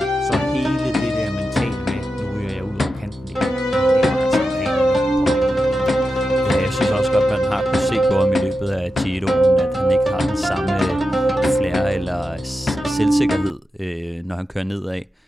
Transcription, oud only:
0.01 G4
0.33 D4
0.65 D#4
1.56 B3
3.35 C4
3.42 B3
3.73 C4
4.03 C4
4.33 D#4
4.66 C4
4.95 D4
5.27 C4
5.34 C4
5.42 C4
5.49 C4
5.57 C4
5.64 C4
5.72 C4
5.79 C4
5.86 C4
5.93 C4
6.02 C4
6.09 C4
6.16 C4
6.23 C4
6.30 C4
6.38 C4
6.45 C4
6.53 C4
6.60 C4
6.67 C4
6.74 C4
6.81 C4
6.89 C4
6.96 C4
7.04 C4
7.13 C4
7.21 C4
7.28 C4
7.36 C4
7.43 C4
7.51 C4
7.58 C4
7.66 C4
7.73 C4
7.81 C4
7.89 C4
7.95 C4
8.03 C4
8.11 C4
9.28 C4
9.58 B3
9.75 C4
10.06 D4
10.28 D#4
10.43 F4
10.56 G4
10.68 F4
10.79 D#4
10.89 D4
11.01 D#4
11.13 C4
11.29 C4
11.37 D4
11.42 C4
12.77 D#4
12.85 D4
13.31 D#4

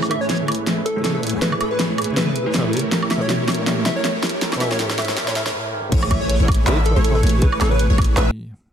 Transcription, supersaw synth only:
0.11 A3 E4 G#4 B4 C#5
0.40 A3 E4 G#4 B4 C#5
0.67 A3 E4 G#4 B4 E5
0.96 A3 E4 G#4 B4 C#5
1.23 A3 E4 G#4 B4 C#5
1.42 A3 E4 G#4 B4 C#5
1.61 A3 E4 G#4 B4 C#5
1.90 A3 E4 G#4 B4 C#5
2.17 A3 E4 G#4 B4 E5
2.46 A3 E4 G#4 B4 C#5
2.73 A3 E4 G4 A#4 C#5
2.92 A3 E4 G4 A#4 C#5
3.11 A3 E4 G4 A#4 C#5
3.40 A3 E4 G4 A#4 C#5
3.67 A3 E4 G4 A#4 C#5
3.86 A3 E4 G4 A#4 C#5
4.15 A3 E4 G4 A#4 C#5
4.42 A3 E4 G4 A#4 C#5
4.61 A3 E4 G4 A#4 C#5
4.80 A3 E4 G4 A#4 C#5
4.98 A3 E4 G4 A#4 C#5
5.17 A3 E4 G4 A#4 C#5
5.36 A3 E4 G4 A#4 C#5
5.92 A3 E4 G#4 B4 C#5
6.11 A3 E4 G#4 B4 C#5
6.40 A3 E4 G#4 B4 C#5
6.67 A3 E4 G#4 B4 E5
6.96 A3 E4 G#4 B4 C#5
7.23 A3 E4 G#4 B4 C#5
7.42 A3 E4 G#4 B4 C#5
7.61 A3 E4 G#4 B4 C#5
7.90 A3 E4 G#4 B4 C#5
8.17 A3 E4 G#4 B4 E5

